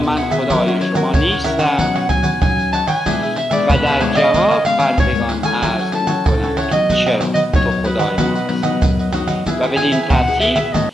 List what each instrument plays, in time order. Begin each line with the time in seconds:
Already playing: nylon-string guitar B2 B3 E4 G#4, cavaquinho G#4 B4 E5
0.03 pandeiro, shaker
0.16 nylon-string guitar B3 E4 G#4, cavaquinho E4 G#4 B4 E5, soprano saxophone F#5, pandeiro
0.31 cavaquinho G#4 B4 E5, soprano saxophone E5, pandeiro, tamborim, shaker
0.50 nylon-string guitar F#3 C#4 E4 A#4, cavaquinho E4 A#4 C#5 F#5, pandeiro, tamborim, shaker, surdo
0.67 nylon-string guitar C#4 E4 A#4, cavaquinho A#4 C#5 F#5, pandeiro, shaker
0.80 soprano saxophone C#5, muted cavaquinho stroke, pandeiro
0.94 cavaquinho A#4 C#5 F#5, soprano saxophone A#4, pandeiro, tamborim, shaker
1.14 nylon-string guitar C#3 C#4 E4 A#4, soprano saxophone C#5, pandeiro, tamborim, shaker, surdo
1.31 cavaquinho A#4 C#5 F#5, pandeiro, shaker
1.44 nylon-string guitar C#4 E4 A#4, cavaquinho E4 A#4 C#5 F#5, soprano saxophone E5, pandeiro, tamborim, shaker
1.58 cavaquinho A#4 C#5 F#5, soprano saxophone F#5, pandeiro, tamborim, shaker
1.77 nylon-string guitar B2 F#3 C#4 D#4, cavaquinho D#4 B4 C#5 F#5, pandeiro, shaker, surdo
1.94 cavaquinho B4 C#5 F#5, pandeiro, tamborim, shaker
2.09 nylon-string guitar F#3 C#4 D#4, soprano saxophone G#5, muted cavaquinho stroke, pandeiro, tamborim, shaker, surdo
2.23 cavaquinho B4 C#5 F#5, pandeiro, shaker
2.41 nylon-string guitar F#3 C#4 D#4, soprano saxophone G#5, pandeiro, tamborim, shaker, surdo
2.59 pandeiro, shaker
2.72 cavaquinho D#4 B4 C#5 F#5, soprano saxophone A5, pandeiro, shaker
2.87 cavaquinho B4 C#5 F#5, soprano saxophone G#5, pandeiro, tamborim, shaker
3.05 nylon-string guitar B2 G#3 D4 E4, cavaquinho D4 G#4 B4 E5, pandeiro, tamborim, shaker, surdo
3.22 cavaquinho G#4 B4 E5, pandeiro, shaker
3.36 soprano saxophone E5, muted cavaquinho stroke, pandeiro
3.50 nylon-string guitar G#3 D4 E4, cavaquinho G#4 B4 E5, soprano saxophone D5, pandeiro, tamborim, shaker
3.70 nylon-string guitar B2, soprano saxophone B4, pandeiro, tamborim, shaker, surdo
3.87 cavaquinho G#4 B4 E5, pandeiro, shaker
4.01 nylon-string guitar G#3 D4 E4, cavaquinho D4 G#4 B4 E5, soprano saxophone C#5, pandeiro, tamborim
4.15 cavaquinho G#4 B4 E5, soprano saxophone D#5, pandeiro, tamborim, shaker
4.34 nylon-string guitar C#3 G#3 B3 F4, cavaquinho F4 B4 C#5 F5, pandeiro, shaker, surdo
4.50 cavaquinho B4 C#5 F5, pandeiro, tamborim, shaker
4.64 nylon-string guitar G#3 B3 F4, soprano saxophone F5, muted cavaquinho stroke, pandeiro, tamborim, shaker
4.78 cavaquinho B4 C#5 F5, pandeiro, shaker
4.98 nylon-string guitar G#2, soprano saxophone C#5, pandeiro, tamborim, shaker, surdo
5.15 nylon-string guitar G#3 B3 F4, pandeiro, shaker
5.28 cavaquinho F4 B4 C#5 F5, pandeiro
5.43 nylon-string guitar C#4 E4 A4, cavaquinho B4 C#5 F5, soprano saxophone G#5, pandeiro, tamborim, shaker
5.62 nylon-string guitar F#3, cavaquinho E4 A4 C#5 F#5, pandeiro, tamborim, shaker, surdo
5.79 cavaquinho A4 C#5 F#5, pandeiro, shaker
5.92 nylon-string guitar C#4 E4 A4, soprano saxophone A5, muted cavaquinho stroke, pandeiro
6.07 cavaquinho A4 C#5 F#5, pandeiro, tamborim, shaker
6.25 nylon-string guitar C#3, soprano saxophone A4, pandeiro, tamborim, shaker, surdo
6.42 nylon-string guitar C#4 E4 A4, cavaquinho A4 C#5 F#5, pandeiro, shaker
6.56 cavaquinho E4 A4 C#5 F#5, soprano saxophone C#5, pandeiro, tamborim
6.71 nylon-string guitar F#3 B3 D#4, cavaquinho A4 C#5 F#5, soprano saxophone D#5, pandeiro, tamborim, shaker
6.90 nylon-string guitar B2, cavaquinho F#4 B4 D#5 F#5, pandeiro, shaker, surdo
7.07 cavaquinho B4 D#5 F#5, pandeiro, tamborim, shaker
7.20 nylon-string guitar F#3 B3 D#4, muted cavaquinho stroke, pandeiro, tamborim, shaker
7.34 cavaquinho B4 D#5 F#5, soprano saxophone D#5, pandeiro, shaker
7.54 nylon-string guitar F#2 F#3 B3 D#4, soprano saxophone C#5, pandeiro, tamborim, shaker, surdo
7.71 pandeiro, shaker
7.84 cavaquinho F#4 B4 D#5 F#5, soprano saxophone B4, pandeiro
7.99 cavaquinho B4 D#5 F#5, pandeiro, tamborim, shaker
8.18 nylon-string guitar B2 F#3 B3 D#4, cavaquinho F#4 B4 D#5 F#5, pandeiro, tamborim, shaker, surdo
8.35 cavaquinho B4 D#5 F#5, pandeiro, shaker
8.48 nylon-string guitar F#3 B3 D#4, muted cavaquinho stroke, pandeiro
8.63 nylon-string guitar F#3 B3 D#4, cavaquinho B4 D#5 F#5, pandeiro, tamborim, shaker
8.82 nylon-string guitar F#2, pandeiro, tamborim, shaker, surdo
8.99 cavaquinho B4 D#5 F#5, pandeiro, shaker
9.13 nylon-string guitar F#3 B3 D#4, cavaquinho F#4 B4 D#5 F#5, pandeiro, tamborim, shaker
9.27 cavaquinho B4 D#5 F#5, pandeiro, tamborim, shaker
9.46 nylon-string guitar E3 B3 E4 G#4, cavaquinho E4 G#4 B4 E5, pandeiro, shaker, surdo
9.63 cavaquinho G#4 B4 E5, pandeiro, tamborim, shaker
9.76 nylon-string guitar B3 E4 G#4, soprano saxophone G#5, muted cavaquinho stroke, pandeiro, tamborim
9.92 cavaquinho G#4 B4 E5, pandeiro, shaker
10.03 soprano saxophone G#5
10.10 nylon-string guitar B2, soprano saxophone F#5, pandeiro, tamborim, shaker, surdo
10.27 nylon-string guitar B3 E4 G#4, pandeiro, shaker
10.40 cavaquinho E4 G#4 B4 E5, soprano saxophone E5, pandeiro
10.56 cavaquinho G#4 B4 E5, pandeiro, tamborim, shaker
10.72 nylon-string guitar A2 E3 B3 C#4, cavaquinho A4 B4 C#5 A5, soprano saxophone D#5, pandeiro, tamborim, shaker, surdo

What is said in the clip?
من خدای شما نیستم؟ و در جواب بندگان عرض می کنند که چرا تو خدای ما هستی؟ و بدین ترتیب